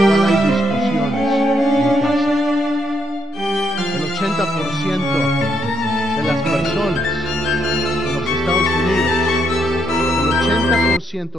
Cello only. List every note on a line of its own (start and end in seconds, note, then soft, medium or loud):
0.00 0.26 G4 medium
0.27 0.35 E4 medium
0.48 0.56 C4 medium
0.69 1.14 B3 medium
1.13 1.57 C#4 medium
1.58 2.04 C#4 medium
2.03 2.92 D4 medium
3.36 3.79 G3 medium
3.77 4.20 F3 soft
4.19 4.61 E3 medium
4.60 4.99 D3 medium
5.00 5.43 C#3 medium
5.42 5.62 A2 medium
5.63 5.84 A#2 medium
5.83 6.24 A2 medium
6.24 6.32 C#3 medium
6.44 6.64 E3 medium
6.64 8.22 D2 medium
8.26 9.86 E2 medium
9.89 10.97 E2 medium